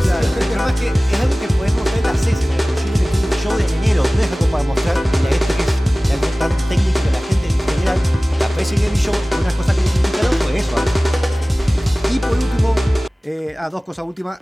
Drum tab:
RD |x---x-x-x-x-x-x-|x-x-x-x-x-x-x-xx|x---x-x-x-x-x-x-|x---x-x-x-xxxxxx|
HH |--o--x----o-----|-----x----------|--o--x----o-----|-----x----------|
SH |x-x-x-x-x---x-x-|x-x-x-x-x-x-x-x-|x-x-x-x-x---x-x-|x-x-x-x-x-x-x-x-|
SD |-o-oo--o--o-o-oo|---oo--o---ooooo|-o-oo--o--o-o-oo|----o--oo-ooooo-|
BD |o-o-------o--o--|o-o--o---o------|o-o-------o--o--|o----o---o------|

RD |x---x-x-x-x-x-x-|x-x-x-x-x-x-x-xx|x---x-x-x-x--xxx|xxx-x-xxxxxx----|
HH |--o--x----o-----|-----x----------|--o--x----o-o---|-----x--------o-|
SH |x-x-x-x-x---x-x-|x-x-x-x-x-x-x-x-|x-x-x-x-x---x-x-|x-x-x-x---xxxxx-|
SD |-o-oo--o--o-o-oo|---oo--o---ooooo|-o-oo-oo--ooo-oo|ooo-oooooooooo-o|
BD |o-o-------o--o--|o-o--o---o------|o-o-------o-oo--|--------------o-|

RD |x---x-x-x-x-x-x-|
HH |--o-------------|
SH |----------------|
SD |-o-oo--o----o-o-|
BD |o-o-------o--o--|